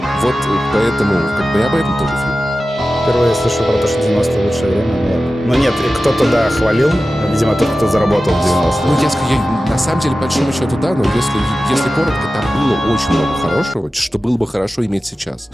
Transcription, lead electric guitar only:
0.03 C#5
0.71 F5
1.41 D#5
2.08 F5
2.60 E5
5.56 D5
6.24 F5
6.93 E5
7.62 D5
8.12 C5
11.06 C#5
11.76 F5
12.10 D#5
12.46 C#5
13.48 F5

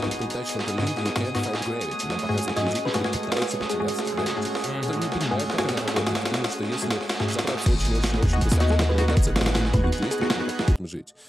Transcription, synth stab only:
0.02 G#2 B3 D#4 F#4
0.78 G#2 B3 D#4 F#4
1.16 G#2 B3 D#4 F#4
1.34 G#2 B3 D#4 F#4
2.29 G#2 A3 F#4 G#4
2.56 G#2 A3 F#4 G#4
2.94 G#2 A3 F#4 G#4
3.04 G#2 A3 F#4 G#4
3.80 G#2 A3 F#4 G#4
4.18 G#2 A3 F#4 G#4
4.36 G#2 A3 F#4 G#4
5.31 G#2 A3 F#4 G#4
5.58 G#2 A3 F#4 G#4
5.96 G#2 A3 F#4 G#4
6.06 G#2 A3 F#4 G#4
6.82 G#2 A3 F#4 G#4
7.20 G#2 A3 F#4 G#4
8.33 B3 D#4 F#4
8.61 B3 D#4 F#4
8.98 B3 D#4 F#4
9.08 B3 D#4 F#4
9.84 B3 D#4 F#4
10.22 B3 D#4 F#4
10.40 B3 D#4 F#4

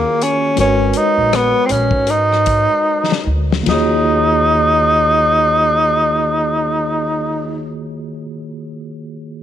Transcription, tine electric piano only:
Already playing: D#3 A#3 F4 F#4 G#4 C#5
0.56 G#3 F#4 A#4
0.60 B4 C#5
3.61 D#3 A#3
3.66 F4 F#4
3.71 G#4 C#5

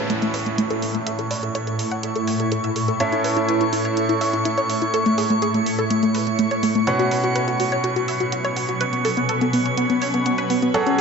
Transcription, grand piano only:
Already playing: A2 C#4 E4 A4 C#5 E5
3.00 A2 C#4 E4 A4 C#5 E5
6.87 B2 C#4 F#4 B4 C#5 F#5
10.74 F#3 F#4 G#4 A4 C#5 F#5

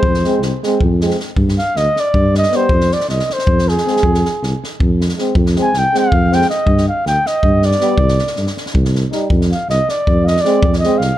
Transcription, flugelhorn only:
Already playing: C5
1.58 F5
1.77 D#5
2.00 D5
2.38 D#5
2.56 C5
2.93 D5
3.10 D#5
3.33 C5
3.69 G#4
5.62 G#5
5.78 G5
5.98 F5
6.34 G5
6.50 D#5
6.88 F5
7.07 G5
7.27 D#5
7.65 D5
9.52 F5
9.70 D#5
9.90 D5
10.24 D#5 F5
10.41 D5
10.79 D#5
10.98 F5

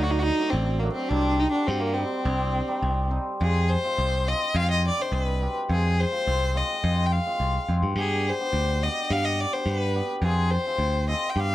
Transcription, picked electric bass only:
Already playing: D2
0.53 A1
1.11 C2
1.68 G2
2.25 C2
2.82 C2
3.41 F2
3.98 C2
4.55 F2
5.12 C2
5.69 F2
6.27 C2
6.84 F2
7.40 C2
7.69 F2
7.83 G2
7.96 G2
8.53 D2
9.10 G2
9.66 G2
10.22 F2
10.78 D2
11.36 G2

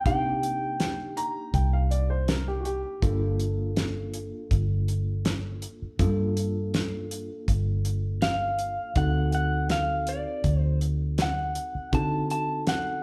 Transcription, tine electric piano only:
0.06 A#3 D4 D#4 G4
3.02 A#3 D4 F4 A4
5.99 A#3 D4 F4 A4
8.96 C4 D#4 F#4 A4
11.93 C4 D#4 F#4 A4

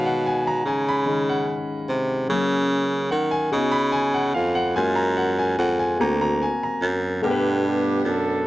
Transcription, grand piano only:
Already playing: D#3 G#3 C#5 F5
0.06 F#5
0.26 G#5
0.47 A#5
0.67 G#5
0.89 B5
1.05 D#3 G#3 C#4
1.29 F#5
2.29 F#3 A#3 C#4
3.11 F#5
3.31 G#5
3.52 B3 D#4 F#4
3.72 B5
3.92 G#5
4.14 F#5
4.34 F5
4.55 F#5
4.75 G#3 A#3 F4 G#5
4.96 A#5
5.17 F#5
5.39 G#5
5.59 F#5
5.79 G#5
5.99 A#3 C4 F#4 A#5
6.21 A#5
6.42 G#5
6.63 A#5
7.22 B2 A3 G4 A#4 F#5
7.31 B4

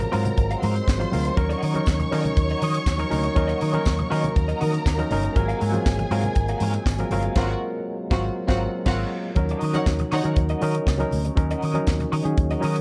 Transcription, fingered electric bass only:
0.14 G#2
0.38 G#1
0.64 G#2
0.88 G#1
1.13 D2
1.37 D#2
1.63 D#3
1.87 D#2
2.12 D#3
2.37 D#2
2.62 D#3
2.87 D#2
3.12 D2
3.37 D#2
3.62 D#3
3.86 D#2
4.12 D#3
4.37 D#2
4.62 D#3
4.86 D#2
5.12 G1
5.36 G#1
5.62 G#2
5.86 G#1
6.11 G#2
6.36 G#1
6.61 G#2
6.86 G#1
7.11 G1
7.36 G#1
8.11 G#1
8.49 G#1
8.86 G#1
9.36 D#2
9.62 D#3
9.87 D#2
10.12 D#3
10.25 D#3
10.37 D#2
10.62 D#3
10.87 C#2
11.13 D2
11.38 D#2
11.63 D#3
11.88 D#2
12.13 D#3
12.25 D#3
12.38 D#2
12.63 D#3

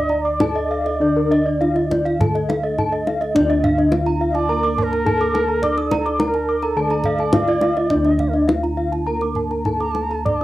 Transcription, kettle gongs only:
Already playing: D2 D4
0.40 D#4
1.00 D4
1.60 D#4
2.19 D3
2.79 D#4
3.35 D4
3.40 D2
5.06 D#4
5.62 D5
6.20 D#4
6.77 D3
7.33 D#4
7.91 D4
7.96 D2
9.65 D#4
10.25 D5

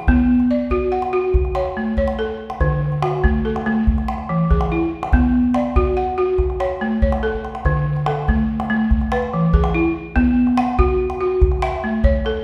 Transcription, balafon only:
0.08 B3
0.51 D5
0.71 F#4
0.92 F#5
1.13 F#4
1.56 C#5
1.77 A3
1.98 C#5
2.19 A4
2.61 D3
3.03 F#4
3.24 A3
3.45 A4
3.66 A3
4.29 E3
4.51 G#4
4.72 E4
5.13 B3
5.55 D5
5.76 F#4
5.97 F#5
6.18 F#4
6.60 C#5
6.81 A3
7.02 C#5
7.23 A4
7.66 D3
8.07 A4
8.29 A3
8.70 A3
9.12 B4
9.34 E3
9.54 G#4
9.74 E4
10.16 B3
10.58 F#5
10.79 F#4
11.21 F#4
11.63 E5
11.84 A3
12.04 C#5
12.26 A4

